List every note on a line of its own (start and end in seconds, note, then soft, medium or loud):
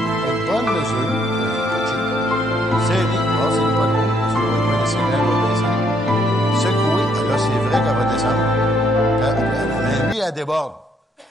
0.00 1.04 A1 medium
0.00 1.04 A2 medium
0.00 1.07 A2 medium
0.00 1.10 E3 soft
0.00 1.11 E3 soft
0.00 0.17 A3 soft
0.00 4.32 A3 medium
0.00 0.25 E4 soft
0.00 1.08 E4 medium
0.00 1.10 E4 medium
0.00 1.05 E5 medium
0.00 0.63 C6 medium
0.00 0.64 C6 medium
0.00 1.10 E6 medium
0.06 0.38 E4 soft
0.06 0.26 A4 medium
0.26 0.79 E4 soft
0.26 0.47 E4 medium
0.26 0.59 A4 soft
0.47 0.67 C4 medium
0.47 0.79 E4 soft
0.53 1.62 A3 soft
0.66 0.88 A3 medium
0.66 1.00 A4 soft
0.66 2.30 D6 medium
0.66 2.26 D6 medium
0.80 1.11 E4 medium
0.88 1.07 C4 medium
0.88 1.08 E4 soft
1.08 6.04 A1 medium
1.08 6.04 A2 medium
1.08 2.69 A2 medium
1.08 2.67 A2 medium
1.08 3.49 F3 medium
1.08 2.70 C4 medium
1.08 1.27 C4 soft
1.08 4.36 C5 medium
1.08 2.70 F6 medium
1.28 1.61 A3 soft
1.28 1.49 D4 medium
1.36 1.89 F4 soft
1.50 1.82 C4 soft
1.50 1.70 F4 medium
1.63 5.48 A3 soft
1.70 2.03 F4 soft
1.70 1.90 A4 soft
1.90 2.10 F4 medium
1.90 2.43 F4 soft
1.90 2.23 A4 soft
2.11 2.31 D4 medium
2.11 2.43 C5 medium
2.17 3.79 C4 soft
2.30 2.51 C4 medium
2.30 2.63 A4 soft
2.30 2.71 C6 medium
2.30 2.68 C6 medium
2.44 2.74 F4 soft
2.51 2.71 D4 medium
2.51 2.72 F4 soft
2.70 4.34 A2 medium
2.70 4.32 A2 medium
2.70 2.90 A3 medium
2.70 4.38 C4 medium
2.70 3.91 B5 medium
2.70 3.90 B5 medium
2.70 4.37 E6 medium
2.92 3.24 E3 soft
2.92 3.12 C4 medium
2.98 3.52 E4 soft
3.11 3.45 C4 soft
3.11 3.32 E4 medium
3.25 4.39 E3 soft
3.33 3.65 E4 soft
3.33 3.53 A4 medium
3.53 4.36 E4 medium
3.53 4.07 E4 soft
3.53 3.74 E4 medium
3.53 3.86 A4 soft
3.73 3.94 C4 soft
3.73 4.07 C5 soft
3.81 6.12 C4 soft
3.93 4.15 A3 medium
3.93 4.28 A4 medium
3.93 4.35 A5 medium
3.93 4.33 A5 medium
4.08 4.39 E4 soft
4.15 4.34 C4 medium
4.15 4.37 E4 soft
4.35 6.08 A2 medium
4.35 6.05 A2 medium
4.35 6.05 F3 medium
4.35 4.55 C4 medium
4.35 7.74 D4 medium
4.35 5.20 F4 medium
4.35 7.69 D5 medium
4.35 4.94 C6 medium
4.35 4.98 C6 medium
4.35 5.19 D6 medium
4.57 4.91 F3 soft
4.57 4.78 D4 medium
4.64 5.18 D4 soft
4.78 5.12 A3 soft
4.78 4.99 F4 medium
4.92 6.12 F3 soft
4.98 5.33 D4 soft
4.98 5.20 A4 medium
4.98 5.19 B5 medium
5.20 5.79 D4 soft
5.20 5.55 F4 soft
5.20 5.42 F4 soft
5.20 5.78 F4 medium
5.20 5.60 A5 medium
5.20 5.63 A5 medium
5.20 5.78 D6 medium
5.41 5.64 D4 medium
5.41 5.77 A4 medium
5.49 6.12 A3 soft
5.63 5.86 C4 medium
5.63 5.99 F4 soft
5.63 6.08 F5 medium
5.63 6.05 F5 medium
5.80 6.36 D4 soft
5.86 6.08 D4 soft
5.86 6.08 D4 medium
6.07 10.12 A1 medium
6.07 7.69 A2 medium
6.07 10.12 A2 medium
6.07 7.72 A2 medium
6.07 7.73 D3 medium
6.07 6.28 G3 medium
6.07 7.69 G4 medium
6.07 7.33 B5 medium
6.07 7.29 B5 medium
6.07 7.76 D6 medium
6.28 6.63 G3 soft
6.28 6.50 B3 medium
6.37 6.91 D4 medium
6.49 6.83 B3 soft
6.49 6.70 D4 medium
6.64 7.76 G3 soft
6.69 7.04 D4 soft
6.69 6.91 G4 medium
6.90 7.12 D4 medium
6.90 7.45 D4 soft
6.90 7.25 G4 medium
7.12 7.32 B3 medium
7.12 7.45 B4 soft
7.20 7.77 B3 soft
7.32 7.53 G3 soft
7.32 7.65 G4 soft
7.32 7.70 A5 medium
7.32 7.73 A5 medium
7.46 7.77 D4 soft
7.52 7.73 B3 medium
7.52 7.73 D4 soft
7.72 9.36 A2 medium
7.72 9.33 A2 medium
7.72 9.34 E3 medium
7.72 7.91 A3 medium
7.72 9.34 C4 medium
7.72 9.36 A4 medium
7.72 9.33 C5 medium
7.72 8.92 G5 medium
7.72 8.96 G5 medium
7.72 9.37 E6 medium
7.91 8.26 E3 soft
7.91 8.12 C4 medium
8.00 9.09 E4 soft
8.12 8.47 C4 soft
8.12 8.34 E4 medium
8.28 9.40 E3 soft
8.28 8.54 C4 medium
8.35 8.68 E4 soft
8.54 8.75 A3 soft
8.54 8.88 A4 soft
8.75 8.96 C4 soft
8.75 9.09 C5 medium
8.82 9.40 C4 soft
8.95 9.16 E4 medium
8.95 9.29 A4 soft
8.95 9.34 F5 medium
8.95 9.36 F5 medium
9.10 9.40 E4 soft
9.15 9.36 C4 soft
9.15 9.38 E4 soft
9.34 10.12 A2 medium
9.34 10.12 A2 soft
9.34 9.54 G3 medium
9.34 10.12 G3 medium
9.34 10.12 D4 medium
9.34 10.12 G4 medium
9.34 10.12 B4 medium
9.34 10.12 E5 medium
9.34 10.12 G6 medium
9.56 9.90 G3 soft
9.56 9.77 B3 soft
9.64 10.12 D4 soft
9.76 10.11 B3 soft
9.76 9.97 D4 soft
9.90 10.12 G3 soft
9.96 10.12 B3 soft
9.96 10.12 D4 soft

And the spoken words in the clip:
Une bonne mesure, ça veut dire pas cheap, Serrez, brassez-les pas trop, parce que votre boîte de céréales va baisser. Secouez, ah, là, c'est vrai qu'elle va descendre. mais lui, elle déborde.